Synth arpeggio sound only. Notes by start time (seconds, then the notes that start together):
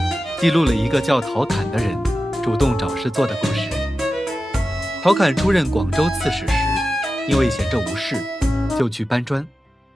0.11 F4
0.38 F4
0.66 C#4
1.22 F4
1.50 D#4
2.05 F4
2.33 F4
2.60 C#4
3.16 E4
3.44 D#4
3.99 E4
4.27 E4
4.54 C#4
5.09 E4
5.37 D#4
5.93 E4
6.21 E4
6.48 C#4
7.04 E4
7.31 D#4
7.86 E4
8.14 E4
8.41 C#4